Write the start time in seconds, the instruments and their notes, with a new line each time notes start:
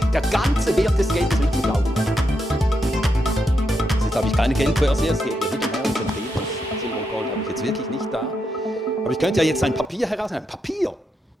Already playing: ambient pad G4 A4 E5 A5
0.02 synth arpeggio sound A3, supersaw synth E4, kick, closed hi-hat, high woodblock
0.13 supersaw synth E4, synth arpeggio sound A#4, closed hi-hat
0.24 analog synth bass A1, synth arpeggio sound C4, supersaw synth G5, open hi-hat
0.34 analog synth bass A1, synth arpeggio sound A3, supersaw synth E4, closed hi-hat, high woodblock
0.45 supersaw synth E4, synth arpeggio sound A#4, kick, clap
0.56 analog synth bass A2, synth arpeggio sound C4, supersaw synth E5, closed hi-hat, high woodblock
0.67 synth arpeggio sound A3, supersaw synth E4, open hi-hat
0.77 analog synth bass A1, supersaw synth E4, synth arpeggio sound A#4, closed hi-hat
0.88 synth arpeggio sound C4, supersaw synth E5, kick, closed hi-hat, high woodblock
0.99 synth arpeggio sound A3, supersaw synth E4, closed hi-hat
1.10 analog synth bass A1, supersaw synth E4, synth arpeggio sound A#4, open hi-hat, high woodblock
1.21 analog synth bass A1, synth arpeggio sound C4, supersaw synth G5, closed hi-hat
1.31 synth arpeggio sound A3, supersaw synth E4, kick, clap, closed hi-hat
1.42 analog synth bass A1, supersaw synth E4, synth arpeggio sound A#4, closed hi-hat, high woodblock
1.53 analog synth bass G1, synth arpeggio sound C4, supersaw synth G5, open hi-hat
1.64 analog synth bass A1, synth arpeggio sound A3, supersaw synth E4, closed hi-hat, high woodblock
1.75 synth arpeggio sound A#4, supersaw synth F5, kick, closed hi-hat
1.85 synth arpeggio sound C4, supersaw synth E4, closed hi-hat
1.96 analog synth bass A2, synth arpeggio sound A3, supersaw synth G5, open hi-hat, high woodblock
2.07 analog synth bass A1, supersaw synth E4, synth arpeggio sound A#4, clap, closed hi-hat
2.18 synth arpeggio sound C4, supersaw synth E4, kick, clap, high woodblock
2.29 analog synth bass D2, synth arpeggio sound A3, supersaw synth G5, closed hi-hat
2.39 supersaw synth E4, synth arpeggio sound A#4, open hi-hat
2.50 analog synth bass D2, synth arpeggio sound C4, supersaw synth E4, closed hi-hat, high woodblock
2.61 synth arpeggio sound A3, supersaw synth A4, kick, closed hi-hat
2.72 supersaw synth A3, synth arpeggio sound A#4, closed hi-hat, high woodblock
2.82 analog synth bass A1, supersaw synth A3, synth arpeggio sound C4, open hi-hat
2.93 analog synth bass A1, synth arpeggio sound A3, supersaw synth C5, closed hi-hat
3.04 supersaw synth A3, synth arpeggio sound A#4, kick, clap, closed hi-hat, high woodblock
3.15 analog synth bass A1, supersaw synth A3, synth arpeggio sound C4, closed hi-hat
3.26 analog synth bass A1, synth arpeggio sound A3, supersaw synth A3, open hi-hat, high woodblock
3.36 analog synth bass A1, synth arpeggio sound A#4, supersaw synth C5, closed hi-hat
3.47 supersaw synth A3, synth arpeggio sound C4, kick, closed hi-hat
3.58 supersaw synth A3, synth arpeggio sound A3, closed hi-hat, high woodblock
3.69 analog synth bass A1, synth arpeggio sound A#4, supersaw synth D5, open hi-hat
3.80 analog synth bass A1, supersaw synth A3, synth arpeggio sound C4, closed hi-hat, high woodblock
3.90 supersaw synth A3, synth arpeggio sound A3, kick, clap
4.01 analog synth bass A2, synth arpeggio sound A#4, supersaw synth C5, closed hi-hat
4.12 supersaw synth A3, synth arpeggio sound C4, open hi-hat, high woodblock
4.23 analog synth bass A1, supersaw synth A3, synth arpeggio sound A3, closed hi-hat
4.34 supersaw synth A4, synth arpeggio sound A#4, kick, closed hi-hat, high woodblock
4.44 supersaw synth A3, synth arpeggio sound C4, closed hi-hat
4.55 analog synth bass A1, synth arpeggio sound A3, supersaw synth A3, open hi-hat
4.66 analog synth bass A1, synth arpeggio sound A#4, supersaw synth D5, closed hi-hat, high woodblock
4.77 supersaw synth A3, synth arpeggio sound C4, kick, clap, closed hi-hat
4.88 analog synth bass A1, supersaw synth A3, synth arpeggio sound A3, closed hi-hat, high woodblock
4.98 analog synth bass G1, synth arpeggio sound A#4, supersaw synth D5, open hi-hat
5.09 analog synth bass A1, supersaw synth A3, synth arpeggio sound C4, closed hi-hat
5.20 synth arpeggio sound A3, supersaw synth C5, closed hi-hat, high woodblock
5.31 supersaw synth A3, synth arpeggio sound A#4, closed hi-hat
5.41 synth arpeggio sound C4, supersaw synth A4, open hi-hat, high woodblock
5.52 synth arpeggio sound A3, supersaw synth A3, clap, closed hi-hat
5.63 supersaw synth A3, synth arpeggio sound A#4, clap, closed hi-hat
5.74 synth arpeggio sound C4, supersaw synth G4, snare, closed hi-hat, high woodblock
5.85 synth arpeggio sound A3, supersaw synth A3, snare, open hi-hat
5.95 supersaw synth A3, synth arpeggio sound A#4, snare, closed hi-hat, high woodblock
6.06 synth arpeggio sound A3, ambient pad G4, downlifter
6.17 synth arpeggio sound A#4, high woodblock
6.28 synth arpeggio sound C4
6.39 synth arpeggio sound A3, high woodblock
6.49 synth arpeggio sound A#4
6.60 synth arpeggio sound C4
6.71 synth arpeggio sound A3, high woodblock
6.82 synth arpeggio sound A#4
6.93 synth arpeggio sound C4, high woodblock
7.03 synth arpeggio sound A3
7.14 synth arpeggio sound A#4
7.25 synth arpeggio sound C4, high woodblock
7.36 synth arpeggio sound A3
7.47 synth arpeggio sound A#4, high woodblock
7.57 synth arpeggio sound C4
7.68 synth arpeggio sound A3
7.79 synth arpeggio sound A#4, high woodblock
7.90 synth arpeggio sound C4
8.00 synth arpeggio sound A3, high woodblock
8.11 synth arpeggio sound A#4
8.22 synth arpeggio sound C4
8.33 synth arpeggio sound A3, high woodblock
8.44 synth arpeggio sound A#4
8.54 synth arpeggio sound C4, high woodblock
8.65 synth arpeggio sound A3
8.76 synth arpeggio sound A#4
8.87 synth arpeggio sound C4, high woodblock
8.98 synth arpeggio sound A3
9.08 synth arpeggio sound A#4, high woodblock
9.19 synth arpeggio sound C4
9.30 synth arpeggio sound A3
9.41 synth arpeggio sound A#4, high woodblock
9.52 synth arpeggio sound C4
9.62 synth arpeggio sound A3, high woodblock
9.73 synth arpeggio sound A#4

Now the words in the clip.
Der ganze Wert des Geldes liegt im Glauben daran. Also jetzt habe ich keine Geldbörse, es geht mir wie dem Herrn und dem Petrus. Silber und Gold habe ich jetzt wirklich nicht da. Aber ich könnte ja jetzt ein Papier herausnehmen, ein Papier,